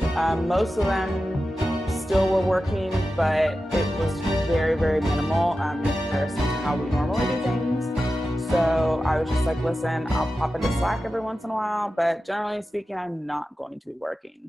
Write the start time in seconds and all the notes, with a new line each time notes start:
Already playing: A#3 D#4 F#4 A#4
0.01 D#2 F#4 D#5 A#5, taiko
0.28 D#2 F#4 A#4 F#5, taiko low
0.54 D#2 F#4 D#5, taiko low
0.80 D#2 F#4 D#5 A#5, taiko
1.06 D#2 F#4 A#4 F#5
1.35 D#2, taiko mid
1.59 D#2 F#4 D#5 A#5, taiko low-mid
1.86 D#2 F#4 A#4 F#5, taiko low
2.12 G1 G2 A#3 D4 G4 A#4 D5 A#5 E6, taiko
2.38 G1 G2 G4 A#4 G5, taiko low
2.65 G1 G2 G4 D5, taiko low
2.92 G1 G2 G4 D5 A#5, taiko
3.19 G1 G2 G4 A#4 G5
3.46 G2 F5 F6
3.72 G1 G2 G4 D5 A#5, taiko
3.99 G1 G2 G4 A#4 G5
4.25 G1 G2 G4 D5 A#5, taiko
4.52 G1 G2 G4 A#4 G5, taiko low
4.78 G1 G2 G4 D5, taiko low
5.04 G1 G2 G4 D5 A#5, taiko
5.31 G1 G2 G4 A#4 G5
5.57 G2 G6
5.85 G1 G2 G4 D5 A#5, taiko
6.11 G1 G2 G4 A#4 G5 A6, taiko rim
6.38 B1 B2 F#3 B3 D#4 F#4 B4 D#5 B5, taiko
6.64 B1 B2 F#4 B4 F#5, taiko low
6.91 B1 B2 F#4 D#5, taiko low
7.18 B1 B2 F#4 D#5 B5, taiko
7.44 B1 B2 F#4 B4 F#5
7.72 B2
7.97 B1 B2 F#4 D#5 B5 F6, taiko
8.24 B1 B2 F#4 B4 F#5
8.50 B1 B2 F#4 D#5 B5, taiko
8.76 B1 B2 F#4 B4 F#5, taiko low
9.03 B1 B2 F#4 D#5, taiko low
9.29 B1 B2 F#4 D#5 B5, taiko
9.56 B1 B2 F#4 B4 F#5
9.84 B2 B4 B5
10.10 B1 B2 F#4 D#5 B5, taiko
10.37 B1 B2 F#4 B4 F#5
10.63 A#1 A#2 C#4 F4 A#4 F5 C#6, taiko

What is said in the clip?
Um, most of them still were working, but it was very, very minimal um, in comparison to how we normally do things. So I was just like, listen, I'll pop into Slack every once in a while, but generally speaking, I'm not going to be working.